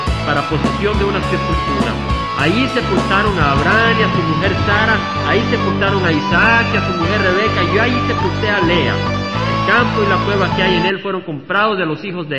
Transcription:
Already playing: E6
0.05 A1 A2 E3 B4 E5 A5 C#6, kick, open hi-hat
0.09 A3 C#4 E4
0.22 A3 C#4 E4
0.37 E3 A3 C#4 E4 E5, open hi-hat
0.51 C#2
0.64 A2 E3 C#5, snare, open hi-hat
0.68 A3 C#4 E4
0.81 A3 C#4 E4
0.93 D2 D3 A3 D4 F#4 A4 B4 F#5 A5, kick, open hi-hat
1.10 A3 D4 F#4
1.23 C#2 C#5, open hi-hat
1.52 D3 A3 D4 F#4, kick, open hi-hat
1.66 C#2, snare
1.80 D3 A3 D4 B4, snare, open hi-hat
1.85 F#4
1.95 A3 D4 F#4
2.09 A1 A2 E3 A3 C#4 E4 B4 C#5 A5 C#6, kick, open hi-hat
2.24 A3 C#4 E4
2.38 A1 A2 E3 A3 C#4 E4 E5, open hi-hat
2.54 A3 C#4 E4
2.68 E3 A3 C#4 E4, open hi-hat
2.82 C#2
2.97 A2 E3 A3 C#4 E4 C#5, snare, open hi-hat
3.12 A3 C#4 E4
3.26 A1 B4, muted overdriven electric guitar stroke, kick, open hi-hat
3.40 A3 C#4 E4, kick
3.55 F#1 C#5, kick, snare
3.63 B4
3.69 C#5, snare
3.84 B1 E3 A3 C#4 E4, high tom
4.00 high tom
4.11 A1 A2 E3 A3 C#4 E4 C#5, mid tom
4.26 A3 C#4 E4, mid tom
4.41 G#1 E3 A3 C#4 E4 E5, floor tom
4.55 A3 C#4 E4, floor tom
4.69 G1 G3 B3 D4 G4 B4 D5 G5 D6
5.15 G1
5.31 D5
5.60 C#5
5.88 G1 B4
6.31 B1
6.44 G1 D5
6.73 G1 E5
7.02 G1 G3 B3 D4 G4 D5
7.46 G1
7.63 D5
7.70 C#5
7.75 D5
8.19 G1 B4
8.63 B1
8.76 G1 B4
9.06 G1 D5
9.32 A1 A2 E3 A3 C#4 A4 C#5 E5 A5 E6
9.37 C#5
9.79 A1
9.83 B4
9.94 C#5
10.22 B4
10.51 A1 A4

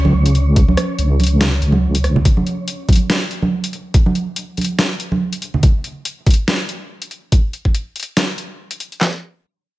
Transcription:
Already playing: C#2 C#4 C#5
0.05 high conga
0.14 C#2
0.26 closed hi-hat
0.35 closed hi-hat
0.56 kick, closed hi-hat
0.68 high conga
0.77 cross-stick, closed hi-hat
0.99 C#2, closed hi-hat
1.20 closed hi-hat, high conga
1.24 closed hi-hat
1.27 closed hi-hat
1.41 snare, closed hi-hat
1.62 C#2, closed hi-hat
1.72 high conga
1.95 closed hi-hat
2.04 cross-stick, closed hi-hat
2.16 low conga
2.25 kick, closed hi-hat
2.37 high conga
2.47 closed hi-hat
2.68 closed hi-hat
2.88 kick, closed hi-hat, high conga
2.93 closed hi-hat
2.96 closed hi-hat
3.10 snare, closed hi-hat
3.31 closed hi-hat
3.42 high conga
3.64 closed hi-hat
3.73 closed hi-hat
3.94 kick, closed hi-hat
4.06 high conga
4.15 closed hi-hat
4.36 closed hi-hat
4.57 closed hi-hat, high conga
4.61 closed hi-hat
4.64 closed hi-hat
4.79 snare, closed hi-hat
5.00 closed hi-hat
5.12 high conga
5.33 closed hi-hat
5.42 closed hi-hat
5.54 low conga
5.63 kick, closed hi-hat
5.84 closed hi-hat
6.05 closed hi-hat
6.27 kick, closed hi-hat
6.30 closed hi-hat
6.34 closed hi-hat
6.48 snare, closed hi-hat
6.69 closed hi-hat
7.02 closed hi-hat
7.11 closed hi-hat
7.32 kick, closed hi-hat
7.53 closed hi-hat
7.65 kick
7.75 closed hi-hat
7.96 closed hi-hat
8.00 closed hi-hat
8.03 closed hi-hat
8.17 snare, closed hi-hat
8.38 closed hi-hat
8.71 closed hi-hat
8.80 closed hi-hat
8.92 closed hi-hat
9.01 snare, clap

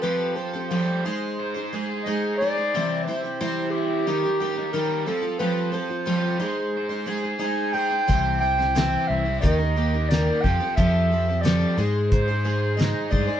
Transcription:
0.02 F3 G3 C4 G4 A4 B4
0.36 G3 C4 G4 A4 C5
0.53 C4 G4 A4
0.71 F3 G3 C4 G4 A4
1.05 G#3 D#4 G#4 C5
1.39 C5
1.54 D#4 G#4 C5
1.73 G#3 D#4 G#4 C5
2.03 G#3 D#4 G#4 D#5
2.07 C5
2.38 G#3 D5
2.42 D#4 G#4 C5
2.57 D#4 G#4 C5
2.74 C3 E3 G3 C4 E4 C5
3.05 G3 C4 E4 C5
3.09 C5
3.24 G3 C4 E4 C5
3.40 C3 E3 G3 C4 E4 C5
3.71 E4 G4
4.07 D#3 G3 D#4 G4 A#4
4.23 D#4 G4 A#4
4.40 G3 D#4 G4 A#4
4.57 D#4 G4 A#4
4.72 D#3 G3 D#4 G4 A#4
5.06 F3 G3 C4 F4 A4
5.22 C4 F4 A4
5.39 F3 G3 C4 F4 A4 B4
5.72 G3 C4 F4 A4 C5
5.89 C4 F4 A4
6.06 F3 G3 C4 F4 A4
6.39 G#3 D#4 G#4 C5
6.77 C5
6.89 D#4 G#4 C5
7.06 G#3 D#4 G#4 C5
7.23 D#4 G#4 C5
7.39 G#3 D#4 G#4 C5 G#5
7.44 D#4
7.73 G#3 D#4 G#4 C5 G5
7.90 D#4 G#4 C5
8.07 C2 C3 E3 G3 C4 E4 C5, kick, closed hi-hat
8.40 G3 C4 E4 C5 G5
8.58 G3 C4 E4 C5, snare
8.75 C3 E3 G3 C4 E4 C5, snare, closed hi-hat
9.07 C2 E4 E5
9.25 G3 C4 E4 C5
9.40 D#2 D#3 A#3 D#4 G4 A#4 D#5, kick, closed hi-hat
9.58 D#4 G4 A#4
9.76 A#3 D#4 G4 A#4
9.94 D#4 G4 A#4
10.09 D#3 G3 A#3 D#4 G4 A#4 D5, snare, closed hi-hat
10.42 F2 F3 G3 C4 G4 A4 G5, kick, snare
10.60 C4 G4 A4
10.76 F2 F3 G3 C4 G4 A4 E5, kick, closed hi-hat
11.11 G3 C4 G4 A4
11.29 C4 G4 A4
11.41 F3 G3 C4 G4 A4 D5, closed hi-hat
11.46 snare
11.77 G#2 G#3 D#4 G#4 C5
12.09 C5, kick, closed hi-hat
12.28 D#4 G#4 C5
12.44 G#3 D#4 G#4 C5
12.77 G#3 D#4 G#4 C5 D#5, closed hi-hat
12.81 snare
13.10 G2 G#3 D#4 G#4 C5 D5, kick
13.27 D#4 G#4 C5

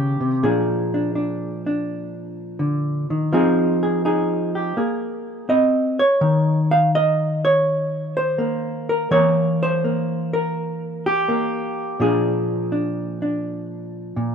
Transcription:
Already playing: C#3 D#3 A#3 G4 A#4
0.20 C3
0.43 A#2 F3 D4 G#4
0.94 D4
1.15 D4
1.66 D4
2.59 D3
3.10 D#3
3.33 F3 C4 D#4 G#4
3.83 G#4
4.05 D#4 G#4
4.55 G4
4.77 A#3 G#4
5.49 C4 D#5
5.99 C#5
6.21 D#3
6.71 F5
6.95 D#5
7.45 C#5
8.17 C5
8.38 A#3
8.89 A#4
9.11 E3 A#3 A#4 C#5
9.63 C5
9.84 A#3
10.33 A#4
11.06 G4
11.29 A#3
12.00 A#2 F3 D4 G#4
12.72 D4
13.22 D4
14.16 A#2

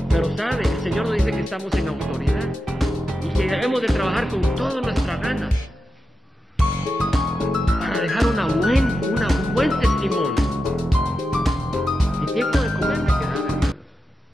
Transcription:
0.10 F#1 E3 A3 C#4 E4 G#4 A4 C#5, kick, closed hi-hat
0.24 muted clean electric guitar stroke, closed hi-hat
0.37 muted clean electric guitar stroke, closed hi-hat
0.50 F#1 E3 A3 C#4 G#4, closed hi-hat
0.64 F#1 E4 G#4 A4 C#5, muted clean electric guitar stroke, kick, snare, clap
0.78 muted clean electric guitar stroke, closed hi-hat
0.91 E1 E3 A3 C#4 G#4, closed hi-hat
1.05 muted clean electric guitar stroke, closed hi-hat
1.18 C#2 E4 G#4 A4 C#5, muted clean electric guitar stroke, kick, closed hi-hat
1.32 E3 A3 C#4 G#4, closed hi-hat
1.46 muted clean electric guitar stroke, closed hi-hat
1.59 muted clean electric guitar stroke, closed hi-hat
1.72 C#2 E4 G#4 A4 C#5, kick, snare, clap
1.87 muted clean electric guitar stroke, closed hi-hat
2.00 E1 E3 A3 C#4 G#4, closed hi-hat
2.13 muted clean electric guitar stroke, closed hi-hat
2.27 F1 D#3 G#3 C4 D#4 G4 G#4 C5, kick, closed hi-hat
2.41 closed hi-hat
2.54 muted clean electric guitar stroke, closed hi-hat
2.67 F1 D#3 G#3 C4 G4, closed hi-hat
2.81 E1 D#4 G4 G#4 C5, muted clean electric guitar stroke, kick, snare, clap
2.94 muted clean electric guitar stroke, closed hi-hat
3.08 F1 D#3 G#3 C4 G4, closed hi-hat
3.21 D#3 G#3 C4 G4, closed hi-hat
3.35 F#1 D#4 G4 G#4 C5, kick, closed hi-hat
3.48 D#3 G#3 C4 G4, closed hi-hat
3.62 D#3 G#3 C4 G4, closed hi-hat
3.75 muted clean electric guitar stroke, closed hi-hat
3.88 G#1 D#4 G4 G#4 C5, muted clean electric guitar stroke, kick, snare, clap
4.02 D#3 G#3 C4 G4, closed hi-hat
4.16 E1 D#3 G#3 C4 G4, closed hi-hat
4.30 muted clean electric guitar stroke, closed hi-hat
4.43 F1 D#3 G#3 C4 D#4 G4 G#4 C5, kick, closed hi-hat
4.56 muted clean electric guitar stroke, closed hi-hat
4.70 muted clean electric guitar stroke, closed hi-hat
4.83 F1 D#3 G#3 C4 G4, closed hi-hat
4.97 F1 D#5 G#5, muted clean electric guitar stroke, kick, snare, clap
5.10 D5 G5, muted clean electric guitar stroke, closed hi-hat
5.23 G#1 D#3 G#3 C4 G4, closed hi-hat
5.37 C5 F5, muted clean electric guitar stroke, closed hi-hat
5.51 kick, crash
6.59 F#1 E3 A3 G#5 C#6, kick, crash
6.73 closed hi-hat
6.86 E4 G#4 A4 C#5, closed hi-hat
7.00 F#1 D#6, closed hi-hat
7.13 E1 C#6, kick, snare, clap
7.27 closed hi-hat
7.40 F#1 E4 G#4 A4 C#5, closed hi-hat
7.54 E6, closed hi-hat
7.67 A1 F#6, kick, closed hi-hat
7.81 closed hi-hat
7.94 E4 G#4 A4 C#5, closed hi-hat
8.08 G#6, closed hi-hat
8.21 C#2 E6, kick, snare, clap
8.35 closed hi-hat
8.48 F1 E4 G#4 A4 C#5, closed hi-hat
8.62 F#6, closed hi-hat
8.76 F#1 F#4, kick, closed hi-hat
8.89 closed hi-hat
9.02 E4 G#4 A4 C#5, closed hi-hat
9.16 F#1 F#6, closed hi-hat
9.30 F#1, kick, snare, clap
9.43 closed hi-hat
9.56 E1 E4 G#4 A4 C#5, closed hi-hat
9.70 E6, closed hi-hat
9.84 C#2 C#6, kick, closed hi-hat
9.98 closed hi-hat
10.10 E4 G#4 A4 C#5 C#6, closed hi-hat
10.24 closed hi-hat
10.37 C#2, kick, snare, clap
10.52 closed hi-hat
10.64 E1 E4 G#4 A4 C#5, closed hi-hat
10.78 closed hi-hat
10.92 F1 D#3 G#3 G5 C6, kick, closed hi-hat
11.06 closed hi-hat
11.18 D#4 G4 G#4 C5, closed hi-hat
11.32 F1 D6, closed hi-hat
11.46 E1 C6, kick, snare, clap
11.60 closed hi-hat
11.73 F1 D#4 G4 G#4 C5, closed hi-hat
11.87 D#6, closed hi-hat
12.00 F#1, kick, closed hi-hat
12.14 closed hi-hat
12.27 D#4 G4 G#4 C5, closed hi-hat
12.41 F6, closed hi-hat
12.53 G#1 G6, kick, snare, clap
12.68 closed hi-hat
12.81 E1 D#4 G4 G#4 D#5 F6, closed hi-hat
12.95 closed hi-hat
13.08 F1 D#6, kick, closed hi-hat
13.22 closed hi-hat
13.34 D4 D#4 G4 G#4, closed hi-hat
13.49 F1, closed hi-hat
13.62 F1, kick, snare, clap

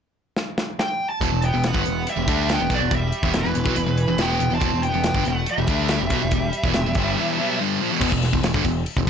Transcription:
0.37 snare
0.58 snare
0.79 G5, snare
1.09 A5
1.21 E1 E2 B2, kick, closed hi-hat
1.31 E1 E2 B2
1.42 B3 G5, closed hi-hat
1.54 E1 E2 B2
1.64 B3, snare, closed hi-hat
1.68 F#5
1.74 G1 G2 D3, kick
1.85 E1 E2 B2, closed hi-hat
2.07 G3 E5, closed hi-hat
2.17 E1 E2 B2
2.27 D2 D3 A3 D4, kick, closed hi-hat
2.49 B3 G5, snare, closed hi-hat
2.60 E1 E2 B2
2.70 B1 B2 F#3, kick, closed hi-hat
2.75 F#3 D5
2.81 E1 E2 B2
2.91 E1 E2 B2 G3, kick, closed hi-hat
2.95 E5
3.12 closed hi-hat
3.23 E1 E2 B2, kick
3.34 E1 E2 B2 B4, snare, closed hi-hat
3.39 E3
3.45 E1 E2 B2
3.54 E1 E2 B2, closed hi-hat
3.64 B1 B2 F#3, kick
3.75 E1 E2 B2, closed hi-hat
3.87 E1 E2 B2
3.98 closed hi-hat
4.08 E1 E2 B2
4.18 E1 E2 B2 E3 G5, snare, closed hi-hat
4.23 B3
4.40 E1 E2 B2, closed hi-hat
4.51 E1 E2 B2 A5
4.56 C4
4.61 E1 E2 B2, kick, closed hi-hat
4.72 E1 E2 B2
4.83 G5, closed hi-hat
4.88 B3
4.94 E1 E2 B2
5.04 snare, closed hi-hat
5.14 G1 G2 D3, kick
5.25 E1 E2 B2 F#5, closed hi-hat
5.30 A3
5.46 closed hi-hat
5.51 G3 E5
5.58 E1 E2 B2
5.67 D2 D3 A3 D4, kick, closed hi-hat
5.89 snare, closed hi-hat
6.01 E1 E2 B2
6.10 B1 B2 F#3, kick, closed hi-hat
6.21 E1 E2 B2
6.31 E1 E2 B2, kick, closed hi-hat
6.53 closed hi-hat
6.63 E1 E2 B2, kick
6.74 E1 E2 B2, snare, closed hi-hat
6.86 E1 E2 B2
6.95 G1 G2, kick, closed hi-hat
6.99 D3 G3
7.19 E2 B2 E3
7.41 B2 F#3 B3
7.60 G2 D3 G3
7.80 A#2 F3
7.90 E2 B2
8.01 E1 E2 B2, kick, crash
8.12 E1 E2 B2, kick
8.23 snare, open hi-hat
8.32 E1 E2 B2, kick
8.43 E1 E2 B2, snare, open hi-hat
8.54 G1 G2 D3, kick
8.64 E1 E2 B2, kick, open hi-hat
8.86 open hi-hat
8.96 E1 E2 B2, kick

